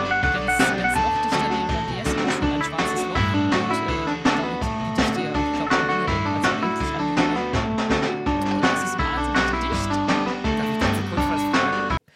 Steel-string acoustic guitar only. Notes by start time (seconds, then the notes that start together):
Already playing: G2
0.04 B3 G4
0.23 D3
0.59 D3 G3 B3 G4
0.77 B3 G4
0.96 D3
1.31 D3 A3 D4 F#4
1.50 D4 F#4
1.69 A2
2.04 D3 A3 D4 F#4
2.23 D4 F#4
2.42 D3
2.78 D3 A3 D4 F#4
2.96 D4 F#4
3.15 A2
3.51 D3 A3 D4 F#4
3.69 D4 F#4
3.88 D3
4.24 D3 A3 D4 F#4
4.43 D4 F#4
4.62 A2
4.97 D3 A3 D4 F#4
5.16 D4 F#4
5.34 D3
5.70 D3 A3 D4 F#4
6.08 A2
6.43 D3 A3 D4 F#4
6.62 D4 F#4
6.81 D3
7.17 D3 A3 D4 F#4
7.35 D4 F#4
7.53 A2
7.89 D3 A3 D4 F#4
8.07 D4 F#4
8.26 G2
8.62 D3 G3 B3 G4
8.80 B3 G4
8.98 D3
9.35 D3 G3 B3 G4
9.53 B3 G4
9.72 G2
10.07 D3 G3 B3 G4
10.26 B3 G4
10.45 D3
10.80 D3 G3 B3 G4
10.99 B3 G4
11.17 G2
11.53 D3 G3 B3
11.90 B2